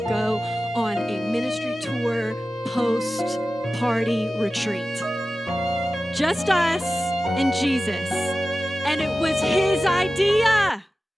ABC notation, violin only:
X:1
M:4/4
L:1/8
Q:1/4=68
K:Bbm
V:1 name="Violin"
f2 e2 d c3 | d e d2 f d e f | g d3 e2 d2 |]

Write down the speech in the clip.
go on a ministry tour post party retreat. Just us and Jesus. And it was his idea.